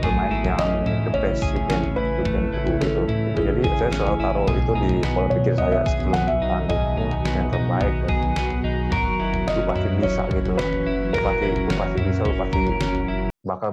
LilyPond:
<<
  \new Staff \with { instrumentName = "Felt piano" } { \time 4/4 \key gis \minor \tempo 4 = 108 r4 dis''4 cis''4. b'8~ | b'4 a'4 gis'4. r8 | r4. cis''8 dis''16 e''8. fis''16 e''8. | dis''2. r4 |
r4 dis''4 cis''4 b'4 | ais'2. r4 | }
  \new Staff \with { instrumentName = "Clean electric guitar" } { \time 4/4 \key gis \minor <a gis'>8 e'8 cis'8 e'8 cis'8 gis'8 cis'8 e'8 | a8 e'8 cis'8 e'8 cis'8 gis'8 cis'8 e'8 | <b, gis'>8 dis'8 b4 b8 gis'8 b8 dis'8 | <b, gis'>8 dis'8 b8 dis'8 b8 gis'8 b8 dis'8 |
<fis ais'>8 e'8 cis'8 e'8 cis'4 cis'8 e'8 | <fis ais'>8 e'8 cis'8 e'8 cis'8 ais'8 cis'8 e'8 | }
  \new Staff \with { instrumentName = "Ambient pad" } { \clef bass \time 4/4 \key gis \minor << { <e e'>1~ | <e e'>1 | <fis fis'>1~ | <fis fis'>1~ |
<fis fis'>1~ | <fis fis'>1 | } \\ { <cis a>1~ | <cis a>1 | <dis b>1~ | <dis b>1 |
<ais, e cis'>1~ | <ais, e cis'>1 | } >> }
  \new Staff \with { instrumentName = "Sub bass" } { \clef bass \time 4/4 \key gis \minor a,,8 a,,8 a,,8 a,8 a,,8 a,,8 a,,8 a,,8 | a,,8 a,,8 a,,8 a,8 a,,8 a,,8 a,,8 a,,8 | b,,8 b,,8 b,,8 b,8 b,,8 b,,8 b,,8 b,,8 | b,,8 b,,8 b,,8 b,8 b,,8 b,,8 b,,8 b,,8 |
fis,,8 fis,,8 fis,,8 fis,8 fis,,8 fis,,8 fis,,8 fis,,8 | fis,,8 fis,,8 fis,,8 fis,8 fis,,8 fis,,8 fis,,8 fis,,8 | }
  \new DrumStaff \with { instrumentName = "Drums" } \drummode { \time 4/4 <bd tomfh>8. tomfh16 sn8 tomfh8 tomfh8 bd16 tomfh16 sn16 tomfh8. | <bd tomfh>8. tomfh16 sn8 tomfh8 <bd tomfh>8 bd16 tomfh16 sn16 tomfh8. | <bd tomfh>8. tomfh16 sn8 tomfh8 tomfh8 bd16 tomfh16 sn16 tomfh8. | <bd tomfh>8. tomfh16 sn8 tomfh8 <bd tomfh>8 bd16 tomfh16 sn16 tomfh8. |
<bd tomfh>8. tomfh16 sn8 tomfh8 tomfh8 bd16 tomfh16 sn16 tomfh8. | <bd tomfh>8. tomfh16 sn8 tomfh8 <bd tomfh>8 bd16 tomfh16 sn16 tomfh8. | }
>>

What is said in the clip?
bermain yang the best you can you can do gitu. Itu jadi saya selalu taruh itu di pola pikir saya sebelum tanding yang terbaik dan lu pasti bisa gitu loh. Lu pasti lu pasti bisa, lu pasti bakal